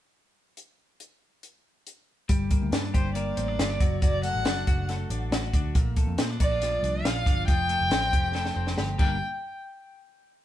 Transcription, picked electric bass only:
2.29 2.57 G1 medium
2.62 2.71 D2 medium
2.72 2.91 G2 loud
2.94 3.31 G1 medium
3.38 3.56 A1 medium
3.59 3.77 G1 medium
3.80 3.99 F#1 medium
4.02 4.30 F#1 medium
4.35 4.46 A1 medium
4.46 4.64 F#1 medium
4.67 5.04 F#1 medium
5.10 5.29 A1 medium
5.32 5.50 A1 medium
5.54 5.72 D2 medium
5.75 6.03 A#1 medium
6.07 6.17 F2 medium
6.18 6.37 A#2 medium
6.40 6.77 A#1 medium
6.83 7.01 C2 medium
7.05 7.23 A#1 medium
7.27 7.45 G1 medium
7.48 7.76 F1 medium
7.81 7.92 F1 medium
7.92 8.10 A1 medium
8.13 8.50 F1 medium
8.56 8.75 F1 medium
8.78 8.96 G1 medium
8.99 9.19 G1 medium

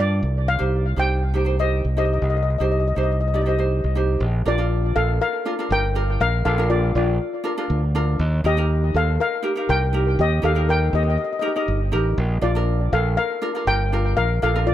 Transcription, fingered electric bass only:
0.00 0.20 G2 medium
0.23 0.57 C2 medium
0.60 0.94 C2 medium
0.97 1.81 C2 medium
1.85 2.18 C2 medium
2.22 2.56 C2 medium
2.60 2.93 C2 medium
2.97 3.80 C2 medium
3.84 4.18 C2 medium
4.20 4.43 A#1 loud
4.46 4.92 A#1 medium
4.96 5.18 A#1 loud
5.70 6.16 G1 medium
6.20 6.43 A#1 loud
6.46 6.91 A#1 loud
6.95 7.18 A#1 loud
7.70 8.15 D2 loud
8.19 8.42 D#2 loud
8.44 8.90 D#2 loud
8.94 9.17 D#2 loud
9.69 10.15 C2 loud
10.19 10.41 D#2 loud
10.43 10.89 D#2 medium
10.93 11.16 D#2 loud
11.68 11.90 G1 medium
11.94 12.16 A1 medium
12.18 12.40 A#1 loud
12.42 12.88 A#1 medium
12.93 13.15 A#1 loud
13.67 14.13 G1 loud
14.17 14.40 A#1 loud
14.43 14.74 A#1 medium

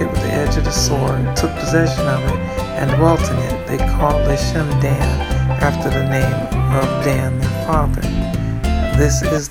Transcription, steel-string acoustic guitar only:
0.00 0.43 G2 medium
0.15 0.33 E3 medium
0.15 0.34 G3 medium
0.15 0.34 C4 medium
0.15 0.33 E4 loud
0.34 0.46 C4 medium
0.34 0.45 E4 medium
0.46 0.75 G3 medium
0.76 1.05 G3 medium
0.76 1.06 B3 medium
0.76 1.06 F4 medium
1.08 1.66 D3 medium
1.37 1.56 G3 medium
1.37 1.56 B3 loud
1.37 1.55 F4 loud
1.57 1.68 B3 medium
1.57 1.67 F4 medium
1.68 2.26 C3 medium
1.98 2.16 E3 medium
1.98 2.16 G3 medium
1.98 2.17 C4 medium
1.98 2.15 E4 loud
2.17 2.28 C4 medium
2.17 2.27 E4 medium
2.28 2.87 G2 medium
2.58 2.76 E3 medium
2.58 2.77 G3 medium
2.58 2.77 C4 medium
2.58 2.76 E4 loud
2.77 2.89 C4 medium
2.77 2.88 E4 medium
2.89 3.47 C3 medium
3.19 3.37 E3 medium
3.19 3.38 G3 medium
3.19 3.38 C4 medium
3.19 3.37 E4 medium
3.38 3.50 C4 medium
3.38 3.49 E4 medium
3.50 3.79 E3 medium
3.79 4.08 F3 medium
4.10 4.38 G3 medium
4.40 4.58 G3 medium
4.40 4.59 B3 medium
4.40 4.58 F4 medium
4.59 4.71 B3 soft
4.59 4.70 F4 medium
4.71 5.29 D3 medium
5.01 5.19 G3 medium
5.01 5.20 B3 loud
5.01 5.19 F4 loud
5.20 5.32 B3 medium
5.20 5.31 F4 medium
5.31 5.89 C3 medium
5.60 5.79 E3 medium
5.60 5.80 G3 medium
5.60 5.80 C4 medium
5.60 5.79 E4 medium
5.80 5.92 C4 medium
5.80 5.91 E4 medium
5.91 6.50 G2 medium
6.21 6.40 E3 medium
6.21 6.40 G3 medium
6.21 6.40 C4 loud
6.21 6.39 E4 loud
6.40 6.53 C4 soft
6.40 6.52 E4 medium
6.52 7.10 C3 medium
6.81 7.00 E3 medium
6.81 7.01 G3 loud
6.81 7.01 C4 medium
6.81 7.00 E4 loud
7.01 7.13 C4 medium
7.01 7.12 E4 medium
7.12 7.71 G2 medium
7.42 7.61 E3 loud
7.42 7.61 G3 medium
7.42 7.62 C4 loud
7.42 7.60 E4 medium
7.61 7.74 C4 medium
7.61 7.73 E4 medium
7.73 8.31 F2 medium
8.02 8.21 F3 medium
8.02 8.22 A3 loud
8.02 8.22 C4 medium
8.02 8.20 F4 loud
8.22 8.34 C4 medium
8.22 8.33 F4 medium
8.34 8.92 C3 medium
8.64 8.93 F3 medium
8.64 8.93 A3 loud
8.64 8.94 C4 medium
8.64 8.94 F4 loud
8.93 9.38 C3 medium
9.23 9.38 E3 medium
9.23 9.38 G3 medium
9.23 9.38 C4 medium
9.23 9.38 E4 loud

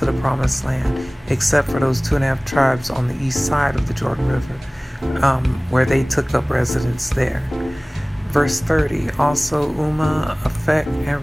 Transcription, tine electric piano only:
0.01 0.17 C4 medium
0.01 0.17 E4 medium
0.01 0.17 F4 medium
0.01 0.17 A4 loud
0.67 0.75 F4 soft
0.67 0.75 A4 soft
0.85 1.00 C4 loud
0.85 1.00 E4 medium
0.85 1.00 F4 medium
0.85 1.00 A4 loud
1.68 1.83 C4 loud
1.68 1.84 D4 medium
1.68 1.84 F4 medium
1.68 1.84 A4 loud
2.52 2.67 C4 medium
2.52 2.67 D4 medium
2.52 2.67 F4 medium
2.52 2.67 A4 loud
3.35 3.50 C4 medium
3.35 3.50 D4 medium
3.35 3.50 F4 medium
3.35 3.51 A4 loud
4.00 4.08 F4 soft
4.00 4.08 A4 soft
4.19 4.34 C4 loud
4.19 4.34 D4 medium
4.19 4.34 F4 medium
4.19 4.34 A4 loud
5.02 5.17 C4 medium
5.02 5.17 E4 medium
5.02 5.17 F4 medium
5.02 5.17 A4 loud
5.86 6.01 C4 medium
5.86 6.01 E4 medium
5.86 6.01 F4 medium
5.86 6.01 A4 loud
6.69 6.84 C4 medium
6.69 6.84 E4 medium
6.69 6.84 F4 medium
6.69 6.84 A4 loud
7.34 7.42 F4 soft
7.34 7.42 A4 soft
7.51 7.67 C4 loud
7.51 7.67 E4 medium
7.51 7.67 F4 medium
7.51 7.67 A4 loud
8.35 8.51 C4 loud
8.35 8.51 D4 medium
8.35 8.51 F4 medium
8.35 8.51 A4 loud
9.19 9.34 C4 medium
9.19 9.34 D4 medium
9.19 9.34 F4 medium
9.19 9.34 A4 loud
10.03 10.18 C4 medium
10.03 10.18 D4 medium
10.03 10.18 F4 medium
10.03 10.18 A4 loud
10.68 10.76 F4 soft
10.68 10.76 A4 soft
10.86 11.01 C4 loud
10.86 11.01 D4 medium
10.86 11.01 F4 medium
10.86 11.01 A4 loud

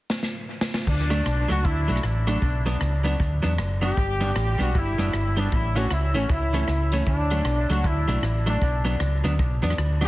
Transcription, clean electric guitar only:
1.10 1.20 F#3 medium
1.10 1.20 A3 medium
1.10 1.21 D4 medium
1.48 1.59 F#3 medium
1.48 1.59 A3 medium
1.48 1.59 D4 medium
1.88 1.98 F#3 medium
1.88 1.98 A3 medium
1.88 1.99 D4 medium
2.27 2.37 F#3 medium
2.27 2.37 A3 medium
2.27 2.38 D4 medium
2.66 2.76 F#3 medium
2.66 2.76 B3 medium
2.66 2.76 D4 medium
3.04 3.14 F#3 medium
3.04 3.14 B3 medium
3.04 3.15 D4 medium
3.42 3.53 F#3 medium
3.42 3.53 B3 medium
3.42 3.53 D4 loud
3.82 3.92 F#3 medium
3.82 3.92 B3 medium
3.82 3.92 D4 medium
4.20 4.30 G3 medium
4.20 4.31 B3 medium
4.20 4.31 D4 medium
4.58 4.69 G3 medium
4.58 4.69 B3 medium
4.58 4.69 D4 medium
4.98 5.08 G3 medium
4.98 5.08 B3 medium
4.98 5.09 D4 loud
5.37 5.47 G3 medium
5.37 5.47 B3 medium
5.37 5.47 D4 medium
5.76 5.85 E3 medium
5.76 5.86 A3 medium
5.76 5.86 C#4 loud
6.14 6.24 E3 medium
6.14 6.24 A3 medium
6.14 6.25 C#4 medium
6.53 6.63 E3 medium
6.53 6.63 A3 medium
6.53 6.63 C#4 loud
6.93 7.02 E3 medium
6.93 7.02 A3 medium
6.93 7.02 C#4 medium
7.31 7.41 F#3 medium
7.31 7.41 A3 medium
7.31 7.41 D4 medium
7.70 7.79 F#3 medium
7.70 7.80 A3 medium
7.70 7.80 D4 loud
8.08 8.18 F#3 medium
8.08 8.18 A3 medium
8.08 8.18 D4 medium
8.46 8.56 F#3 medium
8.46 8.57 A3 medium
8.46 8.57 D4 loud
8.85 8.95 F#3 medium
8.85 8.95 B3 medium
8.85 8.95 D4 medium
9.24 9.34 F#3 medium
9.24 9.34 B3 medium
9.24 9.34 D4 loud
9.62 9.72 F#3 medium
9.62 9.73 B3 medium
9.62 9.73 D4 loud
10.01 10.08 F#3 loud
10.01 10.08 B3 medium
10.01 10.08 D4 loud

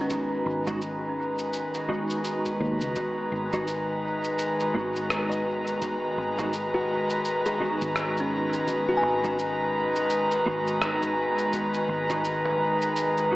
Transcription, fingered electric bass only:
0.00 0.43 G#1 medium
0.46 1.86 G#1 medium
2.60 2.79 D#2 medium
2.81 2.94 C#2 medium
3.32 4.72 G#1 medium
4.75 6.15 G#1 medium
6.18 7.58 G#1 medium
7.82 9.01 G#1 medium
9.03 10.43 G#1 medium
10.46 11.86 G#1 medium
11.89 13.29 G#1 medium

